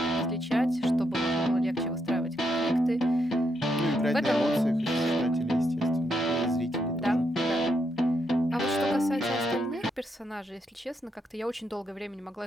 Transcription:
0.00 0.19 E3 medium
0.00 0.20 B3 medium
0.00 0.20 E4 medium
0.21 0.50 E3 medium
0.21 0.50 B3 medium
0.51 0.80 E3 medium
0.51 0.80 B3 medium
0.83 1.12 E3 medium
0.83 1.12 B3 medium
1.15 1.44 E3 medium
1.15 1.44 B3 medium
1.15 1.45 E4 medium
1.46 1.74 E3 medium
1.46 1.74 B3 medium
1.77 2.05 E3 medium
1.77 2.05 B3 medium
2.08 2.36 E3 medium
2.08 2.37 B3 medium
2.39 2.68 E3 medium
2.39 2.69 B3 medium
2.39 2.69 E4 medium
2.69 2.98 E3 medium
2.69 2.98 B3 medium
3.01 3.29 E3 medium
3.01 3.29 B3 medium
3.31 3.60 E3 medium
3.31 3.60 B3 medium
3.62 3.92 D3 medium
3.62 3.93 A3 medium
3.62 3.92 D4 medium
3.94 4.22 D3 medium
3.94 4.23 A3 medium
4.25 4.55 D3 medium
4.25 4.55 A3 medium
4.25 4.55 D4 medium
4.56 4.85 D3 soft
4.56 4.85 A3 medium
4.86 5.16 E3 medium
4.86 5.17 B3 medium
4.86 5.17 E4 medium
5.18 5.47 E3 medium
5.18 5.47 B3 medium
5.50 5.78 E3 medium
5.50 5.78 B3 medium
5.82 6.10 E3 medium
5.82 6.10 B3 medium
6.11 6.41 E3 medium
6.11 6.41 B3 medium
6.11 6.41 E4 medium
6.44 6.72 E3 medium
6.44 6.72 B3 medium
6.74 7.02 E3 medium
6.74 7.03 B3 medium
7.05 7.34 E3 medium
7.05 7.33 B3 medium
7.36 7.66 E3 medium
7.36 7.66 B3 medium
7.36 7.66 E4 medium
7.67 7.96 E3 medium
7.67 7.96 B3 medium
7.98 8.27 E3 medium
7.98 8.27 B3 medium
8.29 8.58 E3 medium
8.29 8.58 B3 medium
8.59 8.89 G3 medium
8.59 8.90 D4 medium
8.59 8.90 G4 medium
8.91 9.19 G3 medium
8.91 9.20 D4 medium
9.22 9.52 A#3 medium
9.22 9.52 F4 medium
9.22 9.52 A#4 medium
9.53 9.82 A#3 medium
9.53 9.82 F4 medium
9.84 9.89 A2 medium
9.84 9.89 E3 loud
9.84 9.89 A3 medium
9.84 9.89 C#4 medium
9.84 9.89 E4 loud

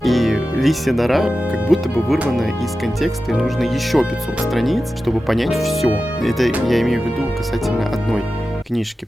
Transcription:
0.04 0.74 D#2 medium
0.04 1.13 D#3 medium
0.04 1.11 D#3 medium
0.04 0.12 F3 soft
0.04 0.90 G3 medium
0.04 1.14 C#4 medium
0.04 0.90 C#4 medium
0.04 0.90 D#4 medium
0.04 1.13 F4 medium
0.04 1.13 C5 medium
0.08 1.14 G3 medium
0.08 1.12 A#3 medium
0.08 1.11 C#4 medium
0.08 0.91 F4 medium
0.08 0.89 G4 medium
0.08 0.91 C5 medium
0.77 1.11 D#2 medium
1.13 2.18 F2 medium
1.13 3.27 F3 medium
1.13 1.20 G3 medium
1.13 1.21 G3 soft
1.13 3.27 C4 medium
1.13 1.98 D#4 medium
1.13 3.27 D#4 medium
1.13 1.98 F4 medium
1.13 1.88 G#4 medium
1.13 1.99 C5 medium
1.13 1.84 C5 medium
1.13 3.27 G5 medium
1.13 1.98 G5 medium
1.17 2.01 G#3 medium
1.17 1.88 D#4 medium
1.22 3.30 G#3 medium
1.89 2.91 C4 medium
1.89 2.92 D#4 medium
1.89 2.96 G#4 loud
2.20 2.90 F2 medium
2.20 3.05 G#3 medium
2.20 3.05 D#4 medium
2.20 3.06 F4 medium
2.20 3.06 C5 medium
2.20 3.06 G5 medium
2.20 clap medium
2.93 3.27 G#1 loud
2.93 3.29 A#4 medium
3.28 4.34 A#1 loud
3.28 4.35 A#2 medium
3.28 5.42 D#3 medium
3.28 5.41 A#3 medium
3.28 4.13 A#3 medium
3.28 5.42 C#4 medium
3.28 4.14 C#4 medium
3.28 4.14 D#4 medium
3.28 5.42 G#4 medium
3.28 4.14 G#4 medium
3.28 5.42 C5 medium
3.32 5.09 D#4 medium
3.32 5.08 G#4 medium
3.32 3.37 B4 medium
3.32 5.08 C5 loud
3.39 4.18 C5 medium
4.37 5.06 A#1 medium
4.37 5.22 A#3 medium
4.37 5.22 C#4 medium
4.37 5.23 D#4 medium
4.37 5.23 G#4 medium
4.37 5.23 D#5 medium
4.37 clap medium
5.10 5.44 C#2 medium
5.45 6.51 D#2 loud
5.45 7.59 D#3 medium
5.45 6.51 D#3 medium
5.45 5.53 G3 soft
5.45 6.30 G#3 medium
5.45 7.59 A#3 medium
5.45 6.30 C#4 medium
5.45 7.60 C#4 medium
5.45 6.31 D#4 medium
5.45 7.60 F4 medium
5.45 6.31 F4 medium
5.45 5.54 A4 medium
5.49 7.63 G#3 medium
5.49 6.52 G#4 medium
5.49 6.52 A#4 medium
5.49 6.16 D#5 loud
5.55 6.35 A#4 medium
6.21 6.56 C#5 loud
6.53 7.24 D#2 medium
6.53 7.38 G#3 medium
6.53 7.39 C#4 medium
6.53 7.39 D#4 medium
6.53 7.40 F4 medium
6.53 7.40 C5 medium
6.53 clap medium
6.57 7.61 C#4 medium
6.57 7.61 F4 medium
6.57 7.65 A#4 loud
7.27 7.61 G1 medium
7.61 8.63 G#1 loud
7.61 8.63 G#2 medium
7.61 8.63 D#3 medium
7.61 8.47 G#3 medium
7.61 8.63 G#3 medium
7.61 8.63 A#3 medium
7.61 8.47 C4 medium
7.61 8.63 C4 medium
7.61 8.47 D#4 medium
7.61 8.48 F4 medium
7.61 8.63 F4 medium
7.61 7.70 A4 medium
7.66 8.63 D#4 medium
7.66 8.63 F4 medium
7.66 8.63 A#4 medium
7.71 8.51 A#4 medium

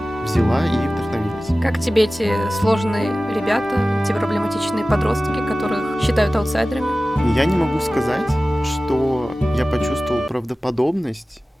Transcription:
0.00 0.23 D2 medium
0.00 0.35 D2 medium
0.00 0.35 D3 medium
0.00 0.31 A3 medium
0.00 0.36 B3 medium
0.00 0.37 D4 medium
0.00 0.38 F#4 medium
0.00 0.32 A4 medium
0.00 0.32 F#5 medium
0.00 2.59 A5 medium
0.00 2.59 B5 medium
0.35 1.47 E2 medium
0.35 1.36 E2 medium
0.35 2.58 E3 medium
0.35 2.27 G3 medium
0.35 0.73 D4 medium
0.35 4.85 G4 medium
0.35 1.49 G4 medium
0.35 4.86 E5 medium
0.73 1.09 D4 medium
1.10 2.66 D4 soft
1.47 1.86 D2 medium
1.47 2.50 E2 medium
1.86 2.23 E2 medium
2.24 2.62 F#2 medium
2.28 2.62 B4 medium
2.62 3.63 G2 medium
2.62 4.85 G2 medium
2.62 3.00 E4 medium
2.62 3.00 A4 medium
2.62 4.87 B5 medium
2.62 10.28 D6 medium
3.00 4.84 B3 medium
3.00 3.39 D4 medium
3.00 4.85 E4 medium
3.04 3.38 G4 medium
3.39 4.90 D4 medium
3.39 4.11 G4 medium
3.76 4.77 G2 medium
3.76 6.01 D3 medium
4.15 4.93 E4 medium
4.89 5.89 D2 medium
4.89 7.15 D2 medium
4.89 5.27 C#4 medium
4.89 6.52 F#4 medium
4.89 10.28 A4 medium
4.89 10.28 F#5 medium
4.89 7.14 C#6 medium
5.27 7.17 A3 medium
5.27 5.63 C#4 medium
5.65 7.11 C#4 medium
6.02 7.03 D2 medium
6.02 7.16 D3 medium
6.80 7.14 B4 medium
7.16 8.15 D2 medium
7.16 9.40 D2 medium
7.16 8.27 D3 medium
7.16 7.53 A3 medium
7.16 7.53 B3 medium
7.16 7.54 D4 medium
7.16 7.93 A4 medium
7.16 9.39 B5 medium
7.53 9.37 A3 medium
7.53 7.90 B3 medium
7.53 9.41 D4 medium
7.91 9.37 B3 medium
7.91 8.30 G4 medium
8.27 9.28 D2 medium
8.27 10.28 D3 medium
8.27 9.04 A4 medium
9.41 10.28 D2 medium
9.41 9.79 F#4 medium
9.41 10.28 D5 loud
9.41 10.28 C#6 medium
9.80 10.28 A3 medium
9.80 10.15 D4 medium
9.80 10.28 F#4 medium
10.16 10.28 D4 medium

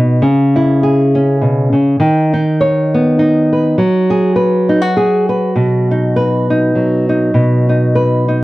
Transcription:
0.00 0.21 B2 medium
0.00 0.19 D#4 medium
0.00 0.20 F#4 medium
0.00 0.19 B4 medium
0.22 1.71 C#3 medium
0.56 1.97 E4 medium
0.83 2.01 G#4 medium
1.15 1.97 C#4 medium
1.41 1.74 B2 medium
1.72 1.99 C#3 medium
2.00 3.75 D#3 medium
2.34 3.18 D#4 medium
2.61 3.52 C#5 medium
2.94 3.79 B3 medium
3.19 3.78 D#4 medium
3.52 3.75 B4 medium
3.78 6.74 F#3 medium
4.10 4.35 G#4 medium
4.36 4.96 B4 medium
4.69 4.81 D#4 medium
4.81 5.55 F#4 medium
4.96 5.29 G#4 medium
5.29 5.53 B4 medium
5.56 7.34 B2 medium
5.91 6.50 D#4 medium
6.16 7.95 B4 medium
6.50 7.09 D#4 medium
6.75 8.43 F#3 medium
7.09 7.69 D#4 medium
7.34 8.43 B2 medium
7.69 8.28 D#4 medium
7.95 8.43 B4 medium
8.28 8.43 D#4 medium

